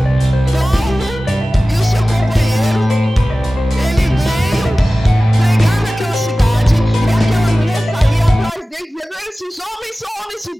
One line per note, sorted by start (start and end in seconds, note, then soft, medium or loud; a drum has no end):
0.00 0.62 C2 medium
0.00 1.51 C3 medium
0.00 0.17 G3 medium
0.00 0.45 E4 medium
0.00 0.73 G4 medium
0.05 0.33 D5 medium
0.18 1.81 G3 medium
0.18 closed hi-hat medium
0.33 0.46 C5 medium
0.46 0.74 E4 medium
0.46 0.60 B4 medium
0.46 closed hi-hat medium
0.61 0.87 E5 medium
0.73 0.96 C2 medium
0.73 0.87 E4 medium
0.73 kick medium
0.73 snare loud
0.73 closed hi-hat medium
0.87 1.27 G4 soft
0.87 1.01 G4 medium
1.00 1.14 A4 medium
1.00 1.28 B4 medium
1.00 closed hi-hat medium
1.14 1.54 B4 soft
1.27 1.39 G2 medium
1.27 1.57 G4 medium
1.27 1.41 D5 medium
1.27 closed hi-hat medium
1.41 1.54 E5 medium
1.54 2.24 A1 medium
1.54 3.13 A2 medium
1.54 1.82 E5 medium
1.54 kick medium
1.54 closed hi-hat medium
1.81 3.13 A3 medium
1.81 1.96 F#5 medium
1.81 closed hi-hat medium
1.96 2.22 G5 medium
2.08 3.18 C4 medium
2.08 closed hi-hat medium
2.22 2.36 E5 medium
2.35 3.05 A2 medium
2.35 2.90 G4 medium
2.35 2.63 C5 medium
2.35 kick medium
2.35 snare medium
2.35 closed hi-hat medium
2.63 2.77 A4 medium
2.63 3.17 A4 medium
2.63 closed hi-hat medium
2.77 2.90 G4 medium
2.90 3.04 E4 medium
2.90 3.16 C5 medium
2.90 closed hi-hat medium
3.04 3.17 G4 soft
3.16 3.86 C2 medium
3.16 4.76 C3 medium
3.16 3.42 G3 medium
3.16 3.71 E4 soft
3.16 3.97 G4 soft
3.16 3.30 B4 medium
3.16 4.25 B4 medium
3.16 kick loud
3.16 closed hi-hat medium
3.30 3.56 D5 medium
3.44 5.04 G3 medium
3.44 closed hi-hat medium
3.57 3.70 C5 medium
3.70 3.96 E4 medium
3.70 3.84 B4 medium
3.70 closed hi-hat medium
3.84 4.11 E5 medium
3.97 4.20 C2 medium
3.97 4.10 E4 medium
3.97 kick medium
3.97 snare soft
4.10 4.51 G4 soft
4.10 4.25 G4 medium
4.10 high tom medium
4.25 4.52 B4 medium
4.25 4.76 B4 medium
4.25 snare medium
4.39 mid tom medium
4.51 4.63 B1 medium
4.51 4.75 G4 medium
4.51 4.65 D5 medium
4.51 snare medium
4.65 4.79 E5 medium
4.65 floor tom medium
4.78 5.02 A1 medium
4.78 6.40 A2 medium
4.78 4.92 A4 medium
4.78 5.06 E5 medium
4.78 kick loud
4.78 crash loud
4.92 6.13 B4 medium
5.05 5.61 A2 medium
5.05 6.57 A3 medium
5.05 5.20 F#5 medium
5.05 kick medium
5.05 closed hi-hat medium
5.20 5.47 G5 medium
5.33 6.95 C4 medium
5.33 closed hi-hat medium
5.47 5.60 E5 medium
5.59 5.82 A1 loud
5.59 7.21 E3 medium
5.59 5.87 C5 medium
5.59 snare loud
5.59 closed hi-hat medium
5.86 6.44 G4 medium
5.86 6.00 A4 medium
5.86 closed hi-hat medium
6.00 6.13 G4 medium
6.13 6.40 C5 medium
6.13 6.41 D5 medium
6.13 closed hi-hat medium
6.39 6.63 A1 loud
6.39 8.03 A2 medium
6.39 6.54 A4 medium
6.39 6.54 B4 medium
6.39 kick loud
6.39 closed hi-hat loud
6.54 7.75 B4 medium
6.54 6.81 D5 medium
6.66 7.59 A1 medium
6.66 8.07 A3 medium
6.66 kick medium
6.66 closed hi-hat medium
6.81 6.94 C5 medium
6.94 8.50 C4 medium
6.94 7.07 B4 medium
6.94 closed hi-hat medium
7.08 7.34 E5 medium
7.20 8.50 E3 medium
7.20 snare loud
7.20 closed hi-hat medium
7.34 7.47 G4 medium
7.47 7.62 E4 medium
7.47 7.74 B4 medium
7.47 closed hi-hat medium
7.62 8.02 G4 soft
7.74 7.88 D5 medium
7.74 8.03 D5 medium
7.74 closed hi-hat medium
7.88 8.00 E5 medium
8.01 8.24 A1 medium
8.01 8.50 A2 medium
8.01 8.50 B4 medium
8.01 8.28 E5 medium
8.01 kick loud
8.01 closed hi-hat loud
8.28 8.50 A2 medium
8.28 8.50 A3 medium
8.28 8.41 F#5 medium
8.28 kick medium
8.28 closed hi-hat medium
8.41 8.50 G5 medium